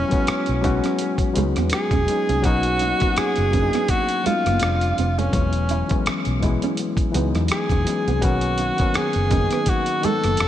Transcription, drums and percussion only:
0.11 kick medium
0.11 closed hi-hat soft
0.27 cross-stick loud
0.27 closed hi-hat medium
0.46 closed hi-hat soft
0.64 kick medium
0.64 closed hi-hat soft
0.84 cross-stick soft
0.84 closed hi-hat soft
0.99 closed hi-hat medium
1.18 kick medium
1.18 closed hi-hat soft
1.36 closed hi-hat medium
1.56 cross-stick soft
1.56 closed hi-hat soft
1.70 cross-stick medium
1.70 closed hi-hat medium
1.91 kick medium
1.91 closed hi-hat soft
2.08 closed hi-hat medium
2.29 closed hi-hat soft
2.44 kick medium
2.44 closed hi-hat medium
2.63 closed hi-hat soft
2.79 closed hi-hat medium
3.00 kick medium
3.00 closed hi-hat soft
3.16 cross-stick medium
3.16 closed hi-hat medium
3.36 closed hi-hat soft
3.53 kick medium
3.53 closed hi-hat soft
3.73 cross-stick soft
3.73 closed hi-hat soft
3.88 kick medium
3.88 closed hi-hat medium
4.09 closed hi-hat soft
4.26 closed hi-hat medium
4.46 cross-stick soft
4.46 closed hi-hat soft
4.59 cross-stick medium
4.59 closed hi-hat medium
4.81 closed hi-hat soft
4.98 closed hi-hat soft
5.19 closed hi-hat soft
5.33 kick loud
5.33 closed hi-hat medium
5.53 closed hi-hat soft
5.69 closed hi-hat medium
5.89 kick medium
5.89 closed hi-hat soft
6.06 cross-stick loud
6.06 closed hi-hat medium
6.25 closed hi-hat soft
6.43 kick medium
6.43 closed hi-hat soft
6.62 closed hi-hat soft
6.77 closed hi-hat medium
6.97 kick medium
6.97 closed hi-hat soft
7.14 closed hi-hat medium
7.35 cross-stick soft
7.35 closed hi-hat soft
7.48 cross-stick medium
7.48 closed hi-hat medium
7.70 kick medium
7.70 closed hi-hat soft
7.87 closed hi-hat medium
8.08 closed hi-hat soft
8.22 kick loud
8.22 closed hi-hat medium
8.41 closed hi-hat soft
8.58 closed hi-hat medium
8.78 kick medium
8.78 closed hi-hat soft
8.94 cross-stick medium
8.94 closed hi-hat soft
9.13 closed hi-hat soft
9.31 kick medium
9.31 closed hi-hat soft
9.51 cross-stick soft
9.51 closed hi-hat soft
9.66 kick medium
9.66 closed hi-hat medium
9.86 closed hi-hat soft
10.03 closed hi-hat medium
10.24 cross-stick soft
10.24 closed hi-hat soft
10.37 cross-stick medium
10.37 closed hi-hat medium

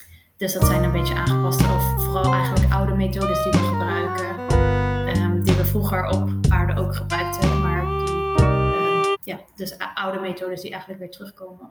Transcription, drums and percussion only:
0.62 kick medium
0.62 closed hi-hat medium
1.27 closed hi-hat medium
1.59 snare medium
1.59 closed hi-hat medium
2.24 closed hi-hat medium
2.56 kick medium
2.56 snare soft
2.56 closed hi-hat medium
3.21 closed hi-hat medium
3.53 snare medium
3.53 closed hi-hat medium
4.18 closed hi-hat medium
4.50 kick medium
4.50 closed hi-hat medium
5.15 closed hi-hat soft
5.47 snare medium
5.47 closed hi-hat medium
6.13 closed hi-hat soft
6.44 kick medium
6.44 closed hi-hat medium
7.10 closed hi-hat medium
7.42 snare medium
7.42 closed hi-hat medium
8.07 closed hi-hat medium
8.38 kick medium
8.38 closed hi-hat medium
9.04 closed hi-hat medium

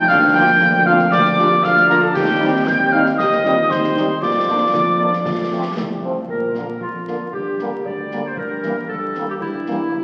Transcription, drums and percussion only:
0.09 concert bass drum medium
0.09 snare medium
0.60 concert bass drum medium
0.60 snare medium
0.99 snare soft
1.12 concert bass drum medium
1.12 snare medium
1.25 snare soft
1.39 snare medium
1.64 concert bass drum medium
1.64 snare medium
1.77 snare soft
1.90 snare medium
2.16 concert bass drum medium
2.16 snare medium
2.16 crash soft
2.67 concert bass drum medium
2.67 snare medium
3.06 snare soft
3.19 concert bass drum medium
3.19 snare medium
3.32 snare medium
3.45 snare soft
3.71 concert bass drum medium
3.71 snare medium
3.84 snare medium
3.97 snare medium
4.22 concert bass drum medium
4.22 snare medium
4.74 concert bass drum medium
4.74 snare medium
5.13 snare soft
5.25 concert bass drum medium
5.25 snare medium
5.77 concert bass drum medium
5.77 snare medium
6.28 concert bass drum medium
6.55 snare soft
6.81 concert bass drum medium
7.08 snare soft
7.33 concert bass drum medium
7.59 snare soft
7.85 concert bass drum medium
8.11 snare soft
8.37 concert bass drum medium
8.63 snare soft
8.89 concert bass drum medium
9.15 snare soft
9.40 concert bass drum medium
9.66 snare soft
9.92 concert bass drum medium

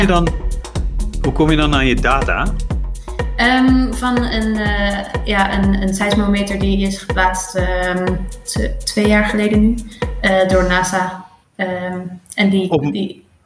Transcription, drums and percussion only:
0.02 high conga medium
0.02 low conga loud
0.02 cabasa loud
0.15 closed hi-hat soft
0.15 djembe tone medium
0.15 cabasa medium
0.27 kick loud
0.27 cross-stick loud
0.27 closed hi-hat medium
0.27 muted conga medium
0.27 cabasa soft
0.40 djembe tone medium
0.40 djembe bass medium
0.51 cabasa loud
0.64 closed hi-hat soft
0.64 djembe slap medium
0.64 cabasa medium
0.75 kick loud
0.75 closed hi-hat medium
0.75 muted conga medium
0.75 djembe tone medium
0.75 low conga loud
0.75 cabasa soft
0.99 closed hi-hat soft
0.99 djembe tone medium
0.99 high conga medium
0.99 cabasa medium
1.13 closed hi-hat soft
1.13 muted conga soft
1.13 high conga medium
1.13 cabasa medium
1.24 kick loud
1.24 cross-stick loud
1.24 closed hi-hat soft
1.24 djembe tone medium
1.24 cabasa soft
1.38 high conga medium
1.49 cross-stick medium
1.49 closed hi-hat soft
1.49 muted conga soft
1.49 cabasa medium
1.62 closed hi-hat soft
1.62 djembe tone medium
1.62 djembe bass medium
1.62 cabasa medium
1.73 kick loud
1.73 closed hi-hat medium
1.73 cabasa soft
1.86 muted conga soft
1.86 djembe tone medium
1.97 low conga medium
1.97 cabasa medium
2.10 closed hi-hat soft
2.10 djembe slap medium
2.10 djembe tone medium
2.10 cabasa medium
2.21 kick loud
2.21 cross-stick loud
2.21 closed hi-hat medium
2.21 muted conga soft
2.21 cabasa soft
2.46 djembe tone medium
2.46 low conga medium
2.46 cabasa loud
2.60 closed hi-hat soft
2.60 cabasa medium
2.70 kick loud
2.70 cabasa soft
2.84 djembe tone medium
2.95 cabasa medium
3.08 djembe tone medium
3.08 cabasa soft
3.19 kick loud
3.19 cross-stick loud
3.19 cabasa soft
3.43 djembe tone medium
3.43 cabasa medium
3.57 cabasa soft
3.68 kick loud
3.68 djembe tone medium
3.68 cabasa soft
3.93 djembe tone medium
3.93 cabasa medium
4.06 cabasa medium
4.17 kick loud
4.17 cross-stick loud
4.17 cabasa soft
4.30 djembe tone medium
4.30 djembe bass medium
4.41 cabasa medium
4.55 djembe slap medium
4.55 djembe tone medium
4.55 cabasa medium
4.66 kick loud
4.66 cabasa soft
4.79 djembe tone medium
4.90 cabasa medium
5.04 cabasa soft
5.14 kick loud
5.14 cross-stick medium
5.14 djembe tone medium
5.14 cabasa soft
5.39 djembe tone medium
5.39 cabasa medium
5.53 djembe bass medium
5.53 cabasa soft
5.63 kick loud
5.63 djembe tone medium
5.63 cabasa soft
5.88 cabasa medium
6.01 djembe slap medium
6.01 djembe tone medium
6.01 cabasa soft
6.12 kick medium
6.12 cross-stick loud
6.12 cabasa soft
6.26 djembe tone medium
6.37 cabasa medium
6.50 djembe tone medium
6.50 cabasa soft
6.61 kick loud
6.61 cabasa soft
6.85 cabasa medium
6.99 cabasa soft
7.10 kick medium
7.10 cross-stick medium
7.10 cabasa soft
7.34 cabasa medium
7.48 cabasa soft
7.58 kick loud
7.58 cabasa soft
7.83 cabasa medium
7.97 cabasa soft
8.07 kick loud
8.07 cross-stick loud
8.07 cabasa soft
8.32 cabasa medium
8.45 cabasa soft
8.56 kick loud
8.56 cabasa soft
8.81 cabasa medium
8.94 cabasa soft
9.05 kick loud
9.05 cross-stick medium
9.05 cabasa soft
9.29 cross-stick medium
9.29 cabasa medium
9.43 cabasa soft
9.54 kick loud
9.54 cabasa soft
9.78 cabasa medium
9.92 cabasa soft
10.02 kick medium
10.02 cross-stick loud
10.02 cabasa soft
10.27 cabasa medium
10.40 cabasa soft
10.51 kick loud
10.51 crash medium

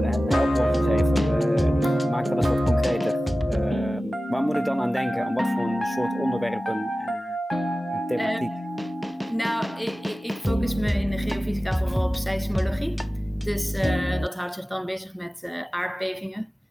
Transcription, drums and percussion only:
0.13 maracas soft
0.31 kick medium
0.31 closed hi-hat medium
0.31 maracas medium
0.55 maracas soft
0.74 closed hi-hat medium
0.98 kick medium
0.98 maracas soft
1.16 finger snap medium
1.16 snare loud
1.16 closed hi-hat medium
1.16 maracas medium
1.41 maracas soft
1.57 kick medium
1.57 closed hi-hat medium
1.57 maracas soft
1.82 maracas soft
2.00 closed hi-hat medium
2.00 maracas medium
2.25 maracas medium
2.41 kick medium
2.41 closed hi-hat medium
2.41 maracas medium
2.66 kick loud
2.66 maracas soft
2.84 finger snap medium
2.84 snare medium
2.84 closed hi-hat medium
2.84 maracas medium
3.01 snare medium
3.09 maracas soft
3.26 closed hi-hat medium
3.26 mid tom medium
3.26 maracas soft
3.41 floor tom medium
3.52 floor tom medium
3.52 maracas soft
8.78 snare soft
9.03 snare soft
9.20 snare soft
9.45 snare medium
9.62 snare medium
9.87 snare medium
10.05 snare medium
10.30 snare medium
10.45 kick medium
10.45 closed hi-hat medium
10.87 kick medium
10.87 closed hi-hat medium
11.30 cross-stick medium
11.30 closed hi-hat medium
11.71 kick medium
11.71 closed hi-hat soft
11.96 kick medium
12.14 closed hi-hat medium
12.55 kick medium
12.55 closed hi-hat medium
12.98 cross-stick medium
12.98 closed hi-hat medium
13.41 closed hi-hat soft
13.83 kick medium
13.83 closed hi-hat medium

